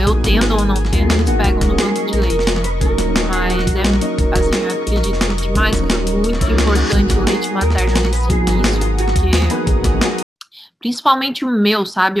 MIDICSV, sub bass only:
0, 0, Header, 1, 2, 480
1, 0, Start_track
1, 0, Key_signature, -6, "minor"
1, 0, Tempo, 342857
1, 99, Time_signature, 4, 2, 24, 8
1, 14318, End_track
2, 0, Start_track
2, 0, Title_t, "Sub bass"
2, 0, Program_c, 0, 38
2, 0, Note_on_c, 0, 34, 91
2, 321, Note_off_c, 0, 34, 0
2, 340, Note_on_c, 0, 32, 102
2, 1282, Note_off_c, 0, 32, 0
2, 1299, Note_on_c, 0, 39, 93
2, 1779, Note_on_c, 0, 32, 97
2, 1800, Note_off_c, 0, 39, 0
2, 1996, Note_off_c, 0, 32, 0
2, 2020, Note_on_c, 0, 27, 94
2, 2481, Note_off_c, 0, 27, 0
2, 2981, Note_on_c, 0, 34, 99
2, 3198, Note_off_c, 0, 34, 0
2, 3218, Note_on_c, 0, 29, 88
2, 4161, Note_off_c, 0, 29, 0
2, 4179, Note_on_c, 0, 27, 99
2, 5121, Note_off_c, 0, 27, 0
2, 5139, Note_on_c, 0, 34, 97
2, 5601, Note_off_c, 0, 34, 0
2, 5860, Note_on_c, 0, 27, 99
2, 6321, Note_off_c, 0, 27, 0
2, 6817, Note_on_c, 0, 34, 103
2, 7036, Note_off_c, 0, 34, 0
2, 7057, Note_on_c, 0, 29, 93
2, 8000, Note_off_c, 0, 29, 0
2, 8017, Note_on_c, 0, 27, 101
2, 8977, Note_on_c, 0, 37, 103
2, 8998, Note_off_c, 0, 27, 0
2, 9565, Note_off_c, 0, 37, 0
2, 9698, Note_on_c, 0, 32, 98
2, 10160, Note_off_c, 0, 32, 0
2, 10657, Note_on_c, 0, 39, 104
2, 10875, Note_off_c, 0, 39, 0
2, 10897, Note_on_c, 0, 34, 91
2, 11840, Note_off_c, 0, 34, 0
2, 11858, Note_on_c, 0, 32, 99
2, 12801, Note_off_c, 0, 32, 0
2, 12820, Note_on_c, 0, 39, 97
2, 13282, Note_off_c, 0, 39, 0
2, 13539, Note_on_c, 0, 32, 97
2, 14001, Note_off_c, 0, 32, 0
2, 14318, End_track
0, 0, End_of_file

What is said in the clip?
Eu tendo ou não tendo, eles pegam no banco de leite, né? Mas é assim, eu acredito demais que foi muito importante o leite materno nesse início, porque principalmente o meu, sabe?